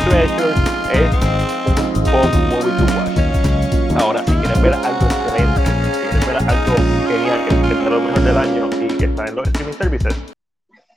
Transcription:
Already playing: D#4 G#4 C6
0.01 F#1, snare, closed hi-hat
0.10 F1 F3 G#3 C4 D#4 D#5 F5, kick, closed hi-hat, tambourine, shaker
0.28 closed hi-hat, shaker
0.38 F4, closed hi-hat, tambourine, shaker
0.56 F1, kick, closed hi-hat, shaker
0.66 snare, clap, closed hi-hat, tambourine, shaker
0.84 muted fingered electric bass stroke, closed hi-hat, shaker
0.94 A#1 D#4, kick, closed hi-hat, tambourine
1.11 C4, kick, closed hi-hat, shaker
1.22 G#1, snare, closed hi-hat, shaker
1.39 closed hi-hat, shaker
1.49 closed hi-hat, tambourine, shaker
1.67 F1, kick, closed hi-hat, shaker
1.77 F3 G#3 C4 D#4, snare, clap, closed hi-hat, tambourine, shaker
1.95 G#1, closed hi-hat, shaker
2.05 D#4, kick, closed hi-hat, tambourine, shaker
2.23 E2, snare, closed hi-hat, shaker
2.33 D#2 F#3 A#3 C#4 F4 F5 C#6, kick, closed hi-hat, tambourine, shaker
2.51 closed hi-hat, shaker
2.61 F4, closed hi-hat, tambourine, shaker
2.78 C#2, kick, closed hi-hat, shaker
2.88 F4, snare, clap, closed hi-hat, tambourine, shaker
3.06 muted fingered electric bass stroke, closed hi-hat, shaker
3.16 D#2 C#4, kick, closed hi-hat, tambourine
3.34 kick, closed hi-hat, shaker
3.44 C#2, kick, snare, closed hi-hat, shaker
3.62 closed hi-hat, shaker
3.72 F#3 A#3 C#4 F4, kick, closed hi-hat, tambourine, shaker
3.90 D#2, closed hi-hat, shaker
3.99 snare, clap, closed hi-hat, tambourine, shaker
4.17 closed hi-hat, shaker
4.27 D#2 F4, kick, closed hi-hat, tambourine, shaker
4.45 B1, snare, closed hi-hat, shaker
4.54 A#1 G#3 C#4 G#4 C5 F5 G#5 A#5, kick, closed hi-hat, tambourine, shaker
4.73 closed hi-hat, shaker
4.83 F#4, closed hi-hat, tambourine, shaker
5.00 G#1, kick, closed hi-hat, shaker
5.10 snare, clap, closed hi-hat, tambourine, shaker
5.28 muted fingered electric bass stroke, closed hi-hat, shaker
5.38 C#2 F4, kick, closed hi-hat, tambourine
5.56 C#4, kick, closed hi-hat, shaker
5.66 A#1, snare, closed hi-hat, shaker
5.83 closed hi-hat, shaker
5.93 closed hi-hat, tambourine, shaker
6.11 G#1, kick, closed hi-hat, shaker
6.21 snare, clap, closed hi-hat, tambourine, shaker
6.39 A#1, closed hi-hat, shaker
6.49 D#4, kick, closed hi-hat, tambourine, shaker
6.66 B1, snare, closed hi-hat, shaker
6.76 A#1 G#3 C#4 F4 G#4 C#6, kick, snare, crash
7.06 F4
7.25 G#4
7.35 D#4
7.50 A#1 G#3 C#4 F4, kick, snare
7.63 F4
7.81 C4
7.90 A#3
8.16 A#1 G#3 C#4 F4, kick, snare, crash
8.44 snare
8.72 snare
8.89 snare
8.99 kick, closed hi-hat
9.17 closed hi-hat
9.27 closed hi-hat
9.45 kick, closed hi-hat
9.55 snare, clap, closed hi-hat
9.72 closed hi-hat
9.82 kick, closed hi-hat
10.00 kick, closed hi-hat
10.10 snare, closed hi-hat
10.28 closed hi-hat

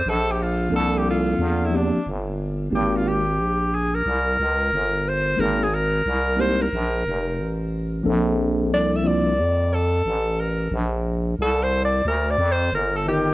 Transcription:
Already playing: C5
0.06 A#1 A4
0.31 G4
0.42 F4
0.69 C2 F3 A#3 C4 D4 A4
0.76 A4
0.98 G4
1.10 F4
1.39 E2
1.65 E4
1.70 F3 A#3 C4 D4 G4
1.76 D4
1.94 G1
2.06 G1
2.70 G#1 G#3 A#3 C4 D#4 G4
2.75 G4
2.97 F4
3.08 G4
3.39 A#1
3.75 G#4
3.95 A#4
4.06 C2
4.39 C#2
4.72 G1
5.08 C5
5.36 G#1 G#3 A#3 C4 D#4 G#4 A#4
5.63 G#4
5.74 A#4
6.06 C2
6.36 G#3 A#3 C4 D#4 G4
6.40 C5
6.62 A#4
6.73 A#1
7.06 F1
7.39 A1
8.03 A#1 F3 A#3 C4 D4 A4
8.73 C2 D5
8.96 E5
9.03 F3 A#3 C4 D4 F4
9.07 D5
9.39 F2
9.74 A4
10.05 A1
10.40 A#4
10.72 A#1
11.39 C2 A4
11.63 C5
11.85 D5
12.05 D2 A#4
12.31 D5
12.38 F2
12.52 C5
12.72 G1 A#4
12.96 A4
13.06 D#3 G4

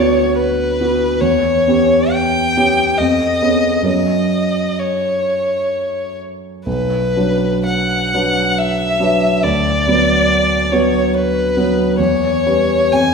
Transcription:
Already playing: D2 C#5
0.00 B3 F#4
0.38 B4
0.81 B3 F#4
1.20 E2 C#5
1.67 B3 C#4 G4
2.12 G5
2.57 B3 C#4 G4
2.98 F2 D#5
3.42 B3 C#4 G#4
3.82 F#2 F#3 C#4 A#4
3.88 D#5
4.79 C#5
6.66 B1 B4
7.16 F#3 D4 B4
7.66 F#5
8.14 F#3 D4 B4
8.58 E5
9.00 F#3 D4 B4
9.43 D2 D5
9.87 F#3 B3 B4
10.72 F#3 B3 B4 C#5
11.13 B4
11.57 F#3 B3 B4
11.99 E2 C#5
12.46 G3 C#4 B4
12.92 F2 G#5

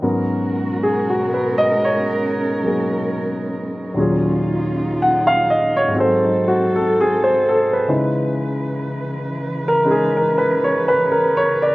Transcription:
Already playing: C#5
0.02 G#2 B2 F#3 G#3 B3 C#4 F#4 A#4
0.83 G#4
1.10 F#4
1.34 B4
1.58 D#5
1.85 C#5
2.63 F#3 A#3 G#4
3.94 D#2 A#2 F#3 C#4 D#4 F4
4.00 G#4
5.02 F#5
5.27 F5
5.50 D#5
5.77 C#5
5.88 G#2 G#3
5.93 C4 F#4 A4
5.98 A4 C5
6.24 D#4
6.48 F#4
6.76 A4
7.01 G#4
7.24 C5
7.49 A4
7.73 B4
7.88 C#3 E3 G#3 D#4 E4 B4
9.68 A#4
9.84 G#3 C#4 D#4 G#4
9.91 G#4
10.17 A#4
10.38 B4
10.64 C#5
10.88 B4
11.12 A#4
11.37 C#5
11.62 D5

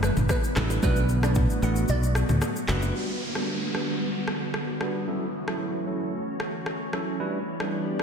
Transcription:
Already playing: D3 E3 G3 B3 E4
0.03 B4, cross-stick, shaker
0.17 G1, mid tom, low bongo, shaker
0.29 B4, kick, cross-stick, high bongo, shaker
0.44 shaker
0.56 A1 G3 D4 E4 A4 B4, cross-stick, clap, low bongo, low conga, shaker
0.70 high bongo, shaker
0.82 B1 F#3 A3 B3 D4 F#4 B4, kick, low conga, shaker
0.96 shaker
1.09 low bongo, shaker
1.23 A3 D4 F#4 B4 D5, cross-stick, low bongo, shaker
1.35 kick, mid tom, high bongo, shaker
1.50 shaker
1.62 A1 A3 D4 F#4 B4 F#5, shaker
1.76 shaker
1.88 B1 D5, low conga, shaker
2.03 shaker
2.15 cross-stick, shaker
2.29 D2, mid tom, low bongo, shaker
2.41 cross-stick, high bongo, shaker
2.56 shaker
2.68 F#1 A3 D4 F#4 B4, cross-stick, clap, low bongo, low conga, shaker
2.82 high bongo, shaker
2.95 D3 G3 B3 D4 F#4 B4, downlifter
3.35 G3 D4 F#4 B4, cross-stick
3.74 G3 D4 F#4 B4, cross-stick
4.28 cross-stick
4.54 cross-stick
4.81 G3 D4 F#4 B4, cross-stick
5.07 E3 F#3 A3 C#4 E4 F#4 A4 C#5
5.48 F#3 C#4 E4 A4, cross-stick
5.87 F#3 C#4 E4 A4
6.40 cross-stick
6.66 cross-stick
6.93 F#3 C#4 E4 A4, cross-stick
7.20 G3 B3 D4 E4 G4 B4 D5
7.60 G3 D4 E4 B4, cross-stick
7.99 G3 D4 E4, cross-stick

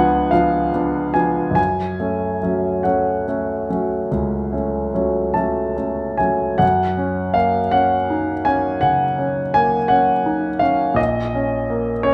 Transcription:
Already playing: C#2 F3 B3 D4 F#5 G#5
0.31 F3 B3 D4 F5
0.73 B3 D4
1.14 F3 B3 D4 G#5
1.51 F#2
1.55 G#5
2.00 A3 C#4
2.43 F#3 A3 C#4
2.83 F#3 A3 C#4 F#5
3.28 A3 C#4
3.70 F#3 A3 C#4
4.11 C#2
4.52 A3 C#4
4.94 F#3 A3 C#4
5.34 F#3 A3 C#4 A5
5.77 A3 C#4
6.17 F#3 A3 C#4 G#5
6.58 F#2 F#5
6.97 C#4
7.34 A#3 F5
7.71 C#4 F#5
8.10 D#4
8.45 C#4 G#5
8.81 C#3 F#5
9.19 C#4
9.54 A#3 G#5
9.88 C#4 F#5
10.26 D#4
10.59 C#4 F5
10.94 A#1 D#5
11.35 C#4
11.70 A#3
12.03 C#4 C#5

